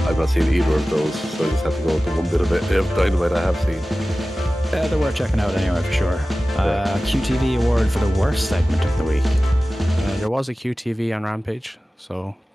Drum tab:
HH |o-o-o-oooooooooo|o-o-o-oxo-o-o-o-|o-o-o-o-o-ooooo-|o-o-o-oxo-o-o-o-|
SD |----o-oooooooooo|--o-o-o---ooo-o-|----o-o--ooooo-o|--o-o-o---ooo-o-|
BD |oo---o----------|o----o---o---o--|oo---o-o--------|o----o---o---o--|

HH |o-o-o-o---oooooo|o-o-o-oxo-o-o-o-|o-o-o-o-o-ooooo-|
SD |----o-o---oooooo|--o-o-o---ooo-o-|----o-o--ooooo-o|
BD |oo---o-o--------|o----o---o---o--|oo---o-o--------|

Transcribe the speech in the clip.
I've not seen either of those, so I just had to go with the one bit of it of Dynamite I have seen. Uh, they're worth checking out anyway for sure. Uh, QTV award for the worst segment of the week. Uh, there was a QTV on Rampage, so